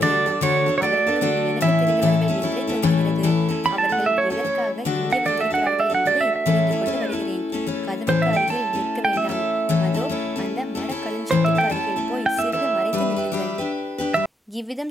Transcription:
0.01 steel-string acoustic guitar D3 A3 D4 F#4 A4, pedal steel guitar D5
0.26 steel-string acoustic guitar D4 F#4 A4
0.41 steel-string acoustic guitar D3 A3 D4 F#4 A4, pedal steel guitar C#5
0.66 steel-string acoustic guitar D4 F#4 A4
0.78 pedal steel guitar C#5
0.82 steel-string acoustic guitar A3 D4 F#4 A4, pedal steel guitar D5
1.07 steel-string acoustic guitar D4 F#4 A4
1.21 steel-string acoustic guitar D3 A3 D4 F#4 A4
1.61 steel-string acoustic guitar A2 E3 A3 C#4 E4 A4, pedal steel guitar E5
1.87 steel-string acoustic guitar A3 C#4 E4 A4
2.02 steel-string acoustic guitar A2 E3 A3 C#4 E4 A4
2.28 steel-string acoustic guitar A3 C#4 E4 A4
2.42 steel-string acoustic guitar A3 C#4 E4 A4
2.67 steel-string acoustic guitar A3 C#4 E4 A4
2.82 steel-string acoustic guitar A2 E3 A3 C#4 E4 A4
3.23 steel-string acoustic guitar A2 E3 A3 C#4 E4 A4
3.49 steel-string acoustic guitar A3 C#4 E4 A4
3.64 steel-string acoustic guitar A3 C#4 E4 A4, pedal steel guitar B5
3.78 pedal steel guitar A5
3.89 steel-string acoustic guitar A3 C#4 E4 A4, pedal steel guitar F#5
4.06 pedal steel guitar E5
4.18 pedal steel guitar C#5
4.30 steel-string acoustic guitar A3 C#4 E4 A4, pedal steel guitar C#5
4.45 steel-string acoustic guitar A3 C#4 E4 A4
4.85 steel-string acoustic guitar D3 A3 D4 F#4 A4
5.10 steel-string acoustic guitar D4 F#4 A4, pedal steel guitar F#5
5.26 steel-string acoustic guitar A3 D4 F#4 A4, pedal steel guitar D5
5.41 pedal steel guitar E5
5.50 steel-string acoustic guitar D4 F#4 A4, pedal steel guitar F#5
5.67 pedal steel guitar D5
5.80 pedal steel guitar E5
5.90 steel-string acoustic guitar D4 F#4 A4
5.95 pedal steel guitar F#5
6.05 steel-string acoustic guitar A3 D4 F#4 A4, pedal steel guitar D5
6.21 pedal steel guitar E5
6.36 pedal steel guitar E5
6.46 steel-string acoustic guitar A2 E3 A3 C#4 E4 A4
6.71 steel-string acoustic guitar A3 C#4 E4 A4
6.86 steel-string acoustic guitar A3 C#4 E4 A4
7.12 steel-string acoustic guitar A3 C#4 E4 A4
7.52 steel-string acoustic guitar A3 C#4 E4 A4
7.67 steel-string acoustic guitar A3 C#4 E4 A4
8.07 steel-string acoustic guitar A2 E3 A3 C#4 E4 A4, pedal steel guitar C5
8.22 pedal steel guitar E5
8.33 steel-string acoustic guitar A3 C#4 E4 A4, pedal steel guitar G5
8.48 steel-string acoustic guitar A3 C#4 E4 A4, pedal steel guitar A5
8.73 steel-string acoustic guitar A3 C#4 E4 A4
9.05 pedal steel guitar G5
9.13 steel-string acoustic guitar A3 C#4 E4 A4, pedal steel guitar E5
9.29 steel-string acoustic guitar A3 C#4 E4 A4, pedal steel guitar E5
9.69 steel-string acoustic guitar A2 E3 A3 C#4 E4 A4
9.94 steel-string acoustic guitar A3 C#4 E4 A4
10.09 steel-string acoustic guitar A3 C#4 E4 A4
10.36 steel-string acoustic guitar A3 C#4 E4 A4
10.75 steel-string acoustic guitar A3 C#4 E4 A4
10.89 steel-string acoustic guitar A3 C#4 E4 A4
11.31 steel-string acoustic guitar A2 E3 A3 C#4 E4 A4, pedal steel guitar C5
11.45 pedal steel guitar E5
11.55 steel-string acoustic guitar A3 C#4 E4 A4, pedal steel guitar G5
11.70 steel-string acoustic guitar A3 C#4 E4 A4, pedal steel guitar A5
11.96 steel-string acoustic guitar A3 C#4 E4 A4
12.26 pedal steel guitar G5
12.37 steel-string acoustic guitar A3 C#4 E4 A4, pedal steel guitar E5
12.52 steel-string acoustic guitar A3 C#4 E4 A4, pedal steel guitar E5
12.93 steel-string acoustic guitar G3 D4 G4 B4
13.16 steel-string acoustic guitar D4 G4 B4
13.32 steel-string acoustic guitar G3 D4 G4 B4
13.58 steel-string acoustic guitar D4 G4 B4
13.98 steel-string acoustic guitar D4 G4 B4
14.14 steel-string acoustic guitar G3 D4 G4 B4, pedal steel guitar E5

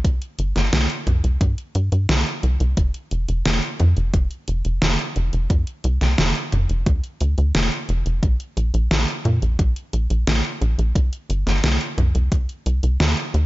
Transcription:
0.05 analog synth bass C2, kick, closed hi-hat
0.22 closed hi-hat
0.39 analog synth bass G1, closed hi-hat
0.56 analog synth bass G1, snare, closed hi-hat
0.73 analog synth bass C2, snare, closed hi-hat
0.90 closed hi-hat
1.07 analog synth bass C2, closed hi-hat, mid tom
1.24 analog synth bass C2, closed hi-hat
1.41 analog synth bass G2, kick, closed hi-hat
1.58 closed hi-hat
1.75 analog synth bass G2, closed hi-hat
1.92 analog synth bass G2, closed hi-hat
2.09 analog synth bass C2, snare, closed hi-hat
2.26 closed hi-hat
2.43 analog synth bass C2, closed hi-hat
2.60 analog synth bass C2, closed hi-hat
2.77 analog synth bass F1, kick, closed hi-hat
2.94 closed hi-hat
3.11 analog synth bass F1, closed hi-hat
3.28 analog synth bass F1, closed hi-hat
3.46 analog synth bass F1, snare, closed hi-hat
3.63 closed hi-hat
3.80 analog synth bass F2, closed hi-hat, mid tom
3.97 analog synth bass F1, closed hi-hat
4.14 analog synth bass F1, kick, closed hi-hat
4.31 closed hi-hat
4.48 analog synth bass F1, closed hi-hat
4.65 analog synth bass F1, closed hi-hat
4.82 analog synth bass F1, snare, closed hi-hat
4.99 closed hi-hat
5.16 analog synth bass F1, closed hi-hat
5.33 analog synth bass F1, closed hi-hat
5.50 analog synth bass F2, kick, closed hi-hat
5.67 closed hi-hat
5.84 analog synth bass C2, closed hi-hat
6.01 analog synth bass C2, snare, closed hi-hat
6.18 analog synth bass F1, snare, closed hi-hat
6.35 closed hi-hat
6.52 analog synth bass F1, closed hi-hat, mid tom
6.69 analog synth bass F1, closed hi-hat
6.86 analog synth bass D2, kick, closed hi-hat
7.04 closed hi-hat
7.21 analog synth bass D2, closed hi-hat
7.38 analog synth bass D2, closed hi-hat
7.55 analog synth bass F1, snare, closed hi-hat
7.72 closed hi-hat
7.89 analog synth bass F1, closed hi-hat
8.06 analog synth bass F1, closed hi-hat
8.23 analog synth bass A#1, kick, closed hi-hat
8.40 closed hi-hat
8.57 analog synth bass A#1, closed hi-hat
8.74 analog synth bass A#1, closed hi-hat
8.91 analog synth bass A#1, snare, closed hi-hat
9.08 closed hi-hat
9.25 analog synth bass A#2, closed hi-hat, mid tom
9.42 analog synth bass A#1, closed hi-hat
9.59 analog synth bass A#1, kick, closed hi-hat
9.76 closed hi-hat
9.93 analog synth bass A#1, closed hi-hat
10.10 analog synth bass A#1, closed hi-hat
10.27 analog synth bass A#1, snare, closed hi-hat
10.45 closed hi-hat
10.61 analog synth bass A#1, closed hi-hat
10.78 analog synth bass A#1, closed hi-hat
10.95 analog synth bass C2, kick, closed hi-hat
11.13 closed hi-hat
11.30 analog synth bass G1, closed hi-hat
11.47 analog synth bass G1, snare, closed hi-hat
11.64 analog synth bass C2, snare, closed hi-hat
11.81 closed hi-hat
11.98 analog synth bass C2, closed hi-hat, mid tom
12.15 analog synth bass C2, closed hi-hat
12.32 analog synth bass C2, kick, closed hi-hat
12.49 closed hi-hat
12.66 analog synth bass C2, closed hi-hat
12.83 analog synth bass C2, closed hi-hat
13.00 analog synth bass D#2, snare, closed hi-hat
13.17 closed hi-hat
13.34 analog synth bass D#2, closed hi-hat

